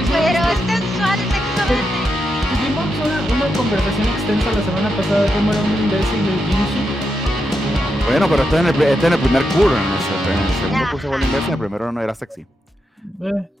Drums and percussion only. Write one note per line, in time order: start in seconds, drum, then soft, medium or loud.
0.07 kick loud
0.07 crash medium
0.44 kick loud
0.56 kick loud
0.56 crash medium
1.06 crash medium
1.31 kick loud
1.56 snare loud
1.56 crash medium
1.68 kick loud
2.05 kick loud
2.05 crash medium
2.43 kick loud
2.55 kick loud
2.55 crash medium
3.05 crash medium
3.29 kick loud
3.54 snare loud
3.54 crash medium
3.79 kick loud
4.04 kick loud
4.04 crash medium
4.41 kick loud
4.53 kick loud
4.53 crash medium
5.03 crash medium
5.28 kick loud
5.52 snare loud
5.52 crash medium
6.02 kick medium
6.02 crash medium
6.52 kick loud
6.52 crash medium
7.01 crash medium
7.26 kick loud
7.52 snare loud
7.52 crash medium
7.76 kick loud
8.01 kick loud
8.01 crash medium
8.38 kick loud
8.50 kick loud
8.50 crash medium
9.00 crash medium
9.25 kick loud
9.50 snare loud
9.50 crash medium
9.62 kick loud
10.00 snare medium
10.24 mid tom loud
10.37 floor tom medium
10.49 kick loud
10.49 snare medium
11.23 kick loud
11.23 crash medium